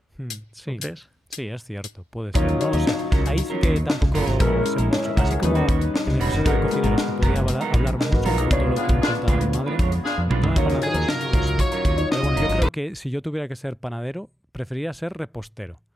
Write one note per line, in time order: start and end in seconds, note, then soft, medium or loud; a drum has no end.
0.30 closed hi-hat medium
0.81 closed hi-hat medium
1.33 closed hi-hat medium
1.84 closed hi-hat soft
2.34 2.54 D#2 medium
2.34 2.58 F#3 medium
2.34 2.58 C#4 medium
2.34 2.58 D#4 medium
2.34 2.59 F4 medium
2.34 2.58 F4 medium
2.34 2.59 A#4 medium
2.34 2.59 C#5 medium
2.34 kick loud
2.34 closed hi-hat medium
2.48 closed hi-hat soft
2.60 3.53 F#3 medium
2.60 3.53 D#4 medium
2.60 3.53 F4 medium
2.60 3.53 C#5 medium
2.60 muted clean electric guitar stroke soft
2.60 closed hi-hat medium
2.73 2.83 D#2 medium
2.73 2.85 F#3 soft
2.73 2.85 C#4 medium
2.73 2.85 F4 medium
2.73 2.85 A#4 medium
2.73 closed hi-hat soft
2.86 muted clean electric guitar stroke soft
2.86 snare loud
2.99 muted clean electric guitar stroke medium
2.99 closed hi-hat soft
3.11 3.40 C#2 medium
3.11 3.28 F#3 medium
3.11 3.24 C#4 medium
3.11 3.23 F4 medium
3.11 3.23 A#4 medium
3.11 kick medium
3.11 snare soft
3.11 closed hi-hat medium
3.24 muted clean electric guitar stroke soft
3.24 closed hi-hat medium
3.37 muted clean electric guitar stroke soft
3.37 closed hi-hat medium
3.50 3.61 F#3 medium
3.50 3.62 C#4 medium
3.50 3.62 F4 medium
3.50 3.63 A#4 medium
3.63 3.82 D#2 medium
3.63 3.76 F#3 medium
3.63 3.75 C#4 medium
3.63 3.75 F4 medium
3.63 3.75 C#5 medium
3.63 kick medium
3.63 closed hi-hat medium
3.76 muted clean electric guitar stroke soft
3.76 closed hi-hat soft
3.88 muted clean electric guitar stroke soft
3.88 snare medium
4.01 4.11 C#2 medium
4.01 muted clean electric guitar stroke medium
4.01 kick medium
4.01 snare soft
4.14 4.24 F#1 medium
4.14 4.26 F#3 medium
4.14 4.26 C#4 medium
4.14 4.25 F4 medium
4.14 4.25 A#4 loud
4.14 open hi-hat medium
4.26 4.37 G#1 medium
4.26 4.39 F#3 medium
4.26 4.39 C#4 soft
4.26 4.40 F4 medium
4.26 4.39 A#4 medium
4.26 snare soft
4.26 closed hi-hat soft
4.39 4.59 A#1 loud
4.39 4.63 G#3 medium
4.39 4.64 C#4 medium
4.39 4.63 C#4 medium
4.39 4.64 E4 medium
4.39 4.64 A#4 medium
4.39 kick loud
4.39 closed hi-hat medium
4.65 muted clean electric guitar stroke soft
4.65 closed hi-hat medium
4.78 4.88 A#1 medium
4.78 4.89 G#3 soft
4.78 4.90 C#4 medium
4.78 4.90 E4 medium
4.78 4.92 E4 soft
4.78 4.90 A#4 medium
4.78 4.91 A#4 medium
4.78 closed hi-hat soft
4.91 5.04 G#4 medium
4.91 5.04 C#5 medium
4.91 muted clean electric guitar stroke soft
4.91 snare loud
5.04 5.17 A#4 medium
5.04 5.17 E5 medium
5.04 muted clean electric guitar stroke soft
5.16 5.36 C#2 medium
5.16 5.33 G#3 medium
5.16 5.29 C#4 medium
5.16 5.29 E4 medium
5.16 5.28 A#4 medium
5.16 5.30 C#5 medium
5.16 5.30 F#5 medium
5.16 kick medium
5.16 closed hi-hat medium
5.29 5.55 C#5 soft
5.29 5.55 G#5 medium
5.29 muted clean electric guitar stroke soft
5.29 closed hi-hat medium
5.42 5.62 D#2 loud
5.42 6.35 G3 medium
5.42 6.35 C#4 medium
5.42 6.36 D#4 medium
5.42 6.36 B4 medium
5.42 muted clean electric guitar stroke soft
5.42 closed hi-hat medium
5.55 5.66 G3 medium
5.55 5.67 C#4 medium
5.55 5.67 F#4 medium
5.55 5.69 B4 medium
5.55 closed hi-hat soft
5.67 5.87 D#2 medium
5.67 5.81 G3 medium
5.67 5.80 C#4 medium
5.67 5.80 F#4 medium
5.67 5.81 C#5 medium
5.67 kick medium
5.67 closed hi-hat medium
5.81 muted clean electric guitar stroke medium
5.81 closed hi-hat soft
5.93 muted clean electric guitar stroke soft
5.93 snare medium
6.07 6.16 C#2 medium
6.07 muted clean electric guitar stroke medium
6.07 snare soft
6.19 6.29 E1 medium
6.19 6.32 G3 medium
6.19 6.32 C#4 loud
6.19 6.31 F#4 medium
6.19 6.31 B4 medium
6.19 open hi-hat medium
6.32 6.42 F#1 medium
6.32 6.44 G3 soft
6.32 6.45 C#4 soft
6.32 6.45 F#4 medium
6.32 6.45 B4 medium
6.32 snare soft
6.32 closed hi-hat soft
6.44 6.64 G#1 medium
6.44 6.69 F#3 medium
6.44 6.69 G#3 medium
6.44 6.69 B3 medium
6.44 6.69 D#4 medium
6.44 6.69 F#4 medium
6.44 6.69 A#4 loud
6.44 kick loud
6.44 closed hi-hat medium
6.70 7.64 G#3 medium
6.70 7.64 B3 medium
6.70 7.64 F#4 medium
6.70 7.64 B4 medium
6.70 muted clean electric guitar stroke soft
6.70 closed hi-hat medium
6.83 6.93 G#1 medium
6.83 6.95 F#3 soft
6.83 6.95 B3 medium
6.83 6.95 D#4 medium
6.83 6.95 A#4 medium
6.83 closed hi-hat soft
6.96 muted clean electric guitar stroke soft
6.96 snare loud
7.09 muted clean electric guitar stroke soft
7.22 7.50 F#1 loud
7.22 7.38 F#3 medium
7.22 7.35 B3 loud
7.22 7.34 D#4 medium
7.22 7.34 A#4 loud
7.22 kick medium
7.22 closed hi-hat medium
7.35 muted clean electric guitar stroke soft
7.35 closed hi-hat medium
7.48 muted clean electric guitar stroke soft
7.48 closed hi-hat medium
7.61 7.72 F#3 medium
7.61 7.73 B3 medium
7.61 7.73 D#4 medium
7.61 7.74 A#4 medium
7.61 closed hi-hat soft
7.74 7.92 A#1 medium
7.74 7.87 F#3 medium
7.74 7.86 B3 medium
7.74 7.86 D#4 medium
7.74 7.86 B4 medium
7.74 kick medium
7.74 closed hi-hat medium
7.86 muted clean electric guitar stroke medium
7.86 closed hi-hat medium
7.99 8.12 A#4 medium
7.99 8.12 D#5 medium
7.99 muted clean electric guitar stroke soft
7.99 snare medium
8.12 8.22 G#1 medium
8.12 8.25 F#4 medium
8.12 8.25 B4 medium
8.12 muted clean electric guitar stroke soft
8.12 kick medium
8.12 snare soft
8.25 8.37 A#1 medium
8.25 8.38 F#3 medium
8.25 8.37 B3 medium
8.25 8.37 D#4 medium
8.25 8.38 F4 medium
8.25 8.37 A#4 medium
8.25 open hi-hat medium
8.37 8.47 B1 medium
8.37 8.50 F#3 medium
8.37 8.50 B3 medium
8.37 8.51 D#4 medium
8.37 8.63 D#4 soft
8.37 8.63 G#4 medium
8.37 8.51 A#4 medium
8.37 closed hi-hat soft
8.51 8.69 C#2 medium
8.51 8.74 G#3 medium
8.51 8.74 B3 medium
8.51 8.74 D4 medium
8.51 8.75 F4 medium
8.51 8.74 F4 medium
8.51 8.75 B4 medium
8.51 8.75 C#5 loud
8.51 kick loud
8.51 closed hi-hat medium
8.76 9.69 B3 medium
8.76 9.69 D4 medium
8.76 8.88 D4 medium
8.76 8.88 F4 medium
8.76 9.69 F4 medium
8.76 8.88 G#4 medium
8.76 9.69 B4 medium
8.76 muted clean electric guitar stroke soft
8.76 closed hi-hat medium
8.89 8.99 C#2 medium
8.89 9.01 G#3 soft
8.89 9.02 D4 medium
8.89 9.02 F4 medium
8.89 9.02 B4 medium
8.89 kick medium
8.89 closed hi-hat medium
9.02 9.10 D4 loud
9.02 9.10 F4 medium
9.02 9.10 G#4 loud
9.02 muted clean electric guitar stroke soft
9.02 snare loud
9.15 muted clean electric guitar stroke soft
9.15 closed hi-hat soft
9.27 9.56 D2 medium
9.27 9.44 G#3 medium
9.27 9.40 D4 medium
9.27 9.40 F4 medium
9.27 9.39 B4 medium
9.27 kick medium
9.27 closed hi-hat medium
9.40 muted clean electric guitar stroke soft
9.40 closed hi-hat medium
9.53 muted clean electric guitar stroke soft
9.53 closed hi-hat medium
9.66 9.78 G#3 medium
9.66 9.78 D4 medium
9.66 9.79 F4 medium
9.66 9.80 B4 medium
9.79 9.98 F2 medium
9.79 9.92 G#3 medium
9.79 9.92 D4 medium
9.79 9.91 F4 medium
9.79 9.92 C#5 medium
9.79 kick medium
9.79 closed hi-hat medium
9.92 muted clean electric guitar stroke soft
9.92 closed hi-hat soft
10.04 10.21 D4 medium
10.04 10.21 F4 medium
10.04 10.21 G#4 medium
10.04 muted clean electric guitar stroke soft
10.04 snare soft
10.17 10.27 F2 medium
10.17 muted clean electric guitar stroke soft
10.30 10.43 B1 medium
10.30 10.43 G#3 medium
10.30 10.42 D4 medium
10.30 10.42 F4 medium
10.30 10.41 B4 medium
10.30 mid tom medium
10.43 10.52 C#2 medium
10.43 10.55 G#3 soft
10.43 10.56 D4 medium
10.43 10.55 F4 medium
10.43 10.56 B4 medium
10.43 floor tom medium
10.56 10.75 D#2 medium
10.56 10.80 F#3 medium
10.56 11.25 F#3 medium
10.56 10.80 C#4 medium
10.56 11.25 D#4 medium
10.56 10.80 F4 medium
10.56 11.26 F4 medium
10.56 10.80 A#4 medium
10.56 11.26 C#5 medium
10.56 kick loud
10.56 closed hi-hat medium
10.70 snare soft
10.70 closed hi-hat soft
10.81 11.09 G#4 medium
10.81 muted clean electric guitar stroke soft
10.81 closed hi-hat medium
10.94 11.04 D#2 medium
10.94 11.06 F#3 soft
10.94 11.07 C#4 soft
10.94 11.07 F4 soft
10.94 11.07 A#4 medium
10.94 closed hi-hat soft
11.08 11.61 A#4 medium
11.08 muted clean electric guitar stroke soft
11.08 snare medium
11.21 muted clean electric guitar stroke soft
11.21 closed hi-hat soft
11.33 11.61 C#2 medium
11.33 11.91 F#3 medium
11.33 11.50 F#3 medium
11.33 11.46 C#4 medium
11.33 11.91 D#4 medium
11.33 11.91 F4 medium
11.33 11.46 F4 medium
11.33 11.45 A#4 medium
11.33 11.91 C#5 medium
11.33 kick medium
11.33 closed hi-hat medium
11.47 muted clean electric guitar stroke soft
11.47 closed hi-hat soft
11.59 12.08 C#5 medium
11.59 muted clean electric guitar stroke soft
11.59 kick medium
11.59 closed hi-hat medium
11.72 11.83 F#3 medium
11.72 11.83 C#4 medium
11.72 11.84 F4 medium
11.72 11.85 A#4 medium
11.72 closed hi-hat soft
11.84 12.03 D#2 medium
11.84 11.97 F#3 medium
11.84 11.97 C#4 medium
11.84 11.97 F4 medium
11.84 11.97 C#5 medium
11.84 kick medium
11.84 closed hi-hat medium
11.97 12.55 F#3 medium
11.97 12.55 D#4 medium
11.97 12.55 F4 medium
11.97 12.56 C#5 medium
11.97 muted clean electric guitar stroke soft
11.97 closed hi-hat soft
12.10 12.59 D#5 loud
12.10 muted clean electric guitar stroke soft
12.10 snare medium
12.23 12.32 C#2 medium
12.23 muted clean electric guitar stroke soft
12.23 closed hi-hat soft
12.35 12.45 F#1 medium
12.35 12.49 F#3 medium
12.35 12.48 C#4 medium
12.35 12.48 F4 medium
12.35 12.47 A#4 medium
12.35 closed hi-hat medium
12.48 12.58 G#1 medium
12.48 12.61 F#3 soft
12.48 12.60 C#4 soft
12.48 12.61 F4 medium
12.48 12.61 A#4 medium
12.48 snare soft
12.48 closed hi-hat soft
12.61 12.69 A#1 medium
12.61 12.69 G#3 medium
12.61 12.69 C#4 medium
12.61 12.69 E4 medium
12.61 12.69 A#4 medium
12.61 12.69 C#5 medium
12.61 kick loud
12.61 closed hi-hat medium